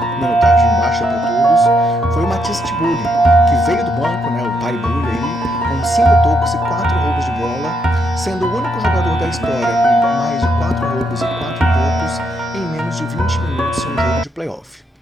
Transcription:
Already playing: tanpura A#2 F3 A#3, santur C#6
0.02 santur A#5, tabla te
0.12 tabla te
0.22 santur F5, tabla ke
0.32 tabla te
0.42 santur F#5, tabla na, tabla ge
0.47 tanpura A#3
0.83 tabla na
1.02 tanpura A#3, santur E5, tabla na
1.23 santur F5, tabla te
1.43 santur C#5, tabla te
1.60 tanpura A#2
1.64 santur A#4, tabla na
2.03 santur C#6, tabla tin, tabla ge
2.20 tanpura F3, santur A5
2.45 santur B5, tabla te
2.55 tabla te
2.64 santur A5, tabla ke
2.75 tanpura A#3, tabla te
2.84 santur A#5, tabla te
2.94 tabla te
3.05 santur F5, tabla ke
3.15 santur A5, tabla te
3.25 santur F#5, tabla na, tabla ge
3.34 tanpura A#3
3.65 tabla na
3.89 tanpura A#2
4.04 santur A#5, tabla na
4.24 santur A#5
4.45 tanpura F3, tabla na
4.66 tabla na
4.84 santur C#6, tabla tin, tabla ge
5.03 tanpura A#3, santur A5, tabla na
5.15 tabla ke
5.23 santur B5, tabla te
5.35 tabla te
5.42 santur A5, tabla ke
5.55 tabla te
5.59 tanpura A#3, santur A#5
5.65 tabla na, tabla ge
5.79 santur F5 F#5
5.85 tabla te
6.02 santur F#5
6.06 tabla na, tabla ge
6.14 tanpura A#2
6.42 santur B5, tabla te
6.62 santur A5, tabla na
6.71 tanpura F3
6.82 santur F#5, tabla na, tabla ge
7.28 tanpura A#3
7.43 santur B5, tabla te
7.64 santur A5, tabla na
7.84 tanpura A#3, santur F#5, tabla na, tabla ge
8.40 tanpura A#2, santur B5
8.45 tabla te
8.64 santur A5, tabla na
8.84 tanpura F3, santur F#5, tabla na, tabla ge
9.24 tabla te
9.34 tabla te
9.40 tanpura A#3, santur E5, tabla ke
9.54 tabla te
9.62 santur F5, tabla na
9.84 santur F#5
9.96 tanpura A#3
10.02 santur C#5, tabla na
10.42 santur B4, tabla tin, tabla ge
10.52 tanpura A#2
10.62 tabla na
10.71 tabla ke
10.81 santur C#5, tabla te
10.91 tabla te
11.01 tabla ke
11.08 tanpura F3, tabla te
11.21 santur E5, tabla te
11.31 tabla te
11.41 tabla ke
11.50 tabla te
11.61 tanpura A#3, santur F#5, tabla na, tabla ge
12.00 tabla na
12.20 tanpura A#3, tabla na
12.39 tabla na
12.78 tanpura A#2, tabla na
12.99 tabla na
13.19 santur B4, tabla tin, tabla ge
13.33 tanpura F3
13.59 santur C#5, tabla te
13.68 tabla te
13.78 tabla ke
13.88 tanpura A#3, tabla te
13.97 santur E5, tabla na, tabla ge
14.17 tabla te

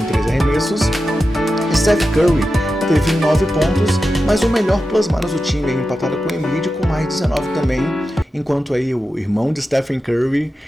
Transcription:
Already playing: supersaw synth F#3 C#4 A4, grand piano F#5
0.00 muted clean electric guitar stroke, closed hi-hat
0.13 fm bass F#1, clean electric guitar F#4 A4 C#5, grand piano A5, kick, closed hi-hat
0.27 fm bass G#1, muted clean electric guitar stroke, closed hi-hat
0.40 fm bass A1, grand piano E3 D4 A4, supersaw synth A3 D4 E4, clean electric guitar E4 A4 D5, kick, closed hi-hat
0.54 closed hi-hat
0.67 muted clean electric guitar stroke, closed hi-hat
0.81 fm bass A2, grand piano E3 D4 A4, clean electric guitar E4 A4 D5, kick, closed hi-hat
0.94 clap, closed hi-hat
1.08 clean electric guitar E4 A4 D5, closed hi-hat
1.20 fm bass A1, kick, closed hi-hat
1.35 grand piano E3 D4 A4, muted clean electric guitar stroke, closed hi-hat
1.47 muted clean electric guitar stroke, closed hi-hat
1.61 muted clean electric guitar stroke, closed hi-hat
1.74 fm bass A1, clean electric guitar E4 A4 D5, closed hi-hat
1.88 clean electric guitar E4 A4 D5, closed hi-hat
2.01 fm bass A1, clean electric guitar E4 A4 D5, clap, closed hi-hat
2.15 muted clean electric guitar stroke, closed hi-hat
2.27 fm bass F#1, muted clean electric guitar stroke, closed hi-hat
2.42 clean electric guitar E4 A4 D5, closed hi-hat
2.54 fm bass G1, grand piano G3 D4 B4, supersaw synth G3 B4, clean electric guitar G4 B4 D5, kick, closed hi-hat
2.69 closed hi-hat
2.81 grand piano G3 D4 B4, muted clean electric guitar stroke, closed hi-hat
2.95 fm bass G2, clean electric guitar G4 B4 D5, kick, closed hi-hat
3.08 muted clean electric guitar stroke, clap, closed hi-hat
3.22 clean electric guitar G4 B4 D5, closed hi-hat
3.35 fm bass G1, grand piano G3 D4 B4, muted clean electric guitar stroke, kick, closed hi-hat
3.49 muted clean electric guitar stroke, closed hi-hat
3.61 fm bass F#1, grand piano F#3 C#4 B4, supersaw synth F#3 C#4, muted clean electric guitar stroke, snare, closed hi-hat
3.76 fm bass F#2, muted clean electric guitar stroke, closed hi-hat
3.88 fm bass F#2, clean electric guitar F#4 B4 C#5, snare, closed hi-hat
4.02 fm bass F#1, clean electric guitar F#4 B4 C#5, snare, closed hi-hat
4.15 fm bass F#1, muted clean electric guitar stroke, snare, closed hi-hat
4.29 muted clean electric guitar stroke, closed hi-hat
4.42 fm bass A#1, clean electric guitar F#4 B4 C#5, snare, closed hi-hat
4.56 clean electric guitar F#4 B4 C#5, snare, closed hi-hat
4.69 grand piano F#3 D4 B4, kick
5.10 kick
5.22 grand piano F#3 D4 B4, finger snap
5.49 kick
5.63 grand piano F#3 D4 B4
6.02 grand piano F#3 D4 B4
6.30 finger snap
6.43 grand piano F#3 D4 B4
6.83 grand piano F#3 C#4 A4, kick
7.24 kick
7.36 grand piano F#3 C#4 A4, finger snap
7.63 kick
7.77 grand piano F#3 C#4 E4
8.17 grand piano F#3 C#4 A4, kick

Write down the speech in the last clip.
em 3 arremessos. Steph Curry teve 9 pontos, mas o melhor plus-minus do time é empatado com o Embiid com mais 19 também, enquanto aí o irmão de Stephen Curry